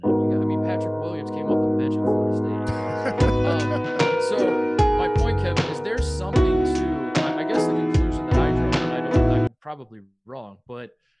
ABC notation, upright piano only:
X:1
M:4/4
L:1/16
Q:"Swing 16ths" 1/4=76
K:G#m
V:1 name="Upright piano"
[G,,B,DFA]6 z [G,,B,DFA]3 [G,,B,DFG]4- [G,,B,DFG] z | [B,DFB]4- [B,DFB] z [B,DFA]6- [B,DFA] z3 | [B,DEF]4- [B,DEF] z [E,B,DG]3 z [E,B,DF]3 z [B,DEF]2 |]